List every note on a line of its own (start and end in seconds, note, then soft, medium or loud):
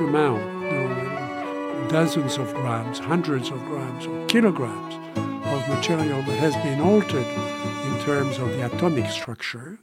0.07 1.18 F#3 medium
0.07 1.67 F#4 medium
0.07 0.34 A4 medium
0.07 1.12 A5 medium
0.35 0.43 C#5 medium
0.62 0.89 D5 medium
0.89 1.18 E5 medium
1.16 2.83 D4 medium
1.16 1.45 F#5 medium
1.16 2.80 B5 medium
1.44 1.72 B4 medium
1.71 1.99 E4 medium
1.71 2.79 G#4 medium
1.99 2.07 G#4 medium
2.27 2.35 A4 medium
2.55 2.63 B4 medium
2.82 3.40 C#4 medium
2.82 3.36 E4 medium
2.82 2.97 A4 medium
2.82 4.53 A5 medium
2.98 3.43 F#4 medium
3.40 4.91 E3 medium
3.40 3.90 C#4 soft
3.40 4.57 E4 soft
4.00 4.30 B3 medium
4.29 4.58 C#4 soft
4.57 4.87 F#4 medium
4.57 4.92 G#5 soft
4.86 5.14 E4 medium
5.14 5.24 A2 medium
5.14 5.24 E3 medium
5.14 5.41 C#4 medium
5.14 5.24 C#5 medium
5.42 5.52 A2 medium
5.42 5.53 E3 medium
5.42 5.69 E4 medium
5.42 5.72 E5 medium
5.69 5.80 A2 medium
5.69 5.80 E3 medium
5.69 5.82 F#4 medium
5.69 5.85 F#5 medium
5.83 5.89 A4 medium
5.83 5.92 A5 medium
5.97 6.08 A2 medium
5.97 6.08 E3 medium
5.97 6.27 G#4 medium
5.97 6.06 G#5 medium
6.26 6.35 A2 medium
6.26 6.36 E3 medium
6.26 6.52 A4 medium
6.26 6.55 A5 loud
6.53 6.62 A2 medium
6.53 6.62 E3 medium
6.53 6.81 E4 medium
6.53 6.79 E5 medium
6.79 6.90 A2 medium
6.79 6.90 F#3 medium
6.79 8.33 D4 medium
6.79 8.32 D5 loud
7.09 7.18 A2 medium
7.09 7.17 F#3 medium
7.35 7.45 A2 medium
7.35 7.43 F#3 medium
7.63 7.72 A2 medium
7.63 7.71 F#3 medium
7.90 7.99 A2 medium
7.90 7.98 F#3 medium
8.17 8.26 A2 medium
8.17 8.25 F#3 medium
8.31 8.44 C#4 medium
8.31 8.43 C#5 medium
8.44 8.53 G#2 medium
8.44 8.53 E3 medium
8.44 8.50 B3 medium
8.44 8.60 B4 medium
8.58 8.64 C#4 medium
8.58 8.73 C#5 medium
8.71 8.80 G#2 medium
8.71 8.80 E3 medium
8.71 8.80 D4 medium
8.71 8.99 D5 medium
8.97 9.07 G#2 medium
8.97 9.07 E3 medium
8.97 9.25 E4 medium
8.97 9.25 E5 medium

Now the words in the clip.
amount, you know, dozens of grams, hundreds of grams, or kilograms of material that has been altered in terms of the atomic structure,